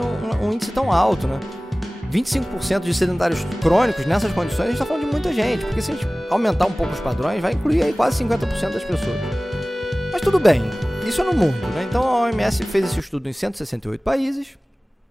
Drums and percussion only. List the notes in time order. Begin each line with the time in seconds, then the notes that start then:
0.02 closed hi-hat
0.32 kick, closed hi-hat
0.52 closed hi-hat
0.62 snare, closed hi-hat
0.92 kick, closed hi-hat
1.12 snare, closed hi-hat
1.22 kick, closed hi-hat
1.42 snare
1.52 closed hi-hat
1.72 kick, closed hi-hat
1.82 snare, closed hi-hat
2.12 closed hi-hat
2.32 kick, closed hi-hat
2.42 closed hi-hat
2.72 closed hi-hat
2.92 kick, closed hi-hat
3.02 snare, closed hi-hat
3.32 snare, closed hi-hat
3.52 snare, closed hi-hat
3.62 kick, closed hi-hat, crash
3.92 closed hi-hat
4.12 kick, closed hi-hat
4.22 snare, closed hi-hat
4.52 kick, closed hi-hat
4.72 closed hi-hat
4.82 closed hi-hat
5.12 kick, closed hi-hat
5.32 closed hi-hat
5.42 snare, closed hi-hat
5.72 kick, closed hi-hat
5.92 snare, closed hi-hat
6.02 kick, closed hi-hat
6.32 closed hi-hat
6.52 kick, closed hi-hat
6.62 snare, closed hi-hat
6.92 open hi-hat
7.12 kick, closed hi-hat
7.22 closed hi-hat
7.52 kick, closed hi-hat
7.72 kick, closed hi-hat
7.82 snare, closed hi-hat
8.12 kick, open hi-hat
8.32 snare, closed hi-hat
8.42 kick, closed hi-hat
8.72 closed hi-hat
8.92 kick, closed hi-hat
9.02 snare, closed hi-hat
9.32 kick, open hi-hat
9.52 closed hi-hat
9.62 closed hi-hat
9.92 kick, closed hi-hat
10.12 closed hi-hat
10.22 snare, closed hi-hat
10.52 kick, open hi-hat
10.72 snare, closed hi-hat
10.82 kick, closed hi-hat
11.02 snare
11.12 closed hi-hat
11.32 kick, closed hi-hat
11.42 snare, closed hi-hat
11.72 open hi-hat
11.92 kick, closed hi-hat
12.02 closed hi-hat
12.32 closed hi-hat
12.52 kick, closed hi-hat
12.62 snare, closed hi-hat
12.92 kick, open hi-hat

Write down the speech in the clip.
um, um índice tão alto, né? 25% de sedentários crônicos nessas condições, a gente está falando de muita gente, porque se a gente aumentar um pouco os padrões, vai incluir aí quase 50% das pessoas. Mas tudo bem, isso é no mundo, né? Então a OMS fez esse estudo em 168 países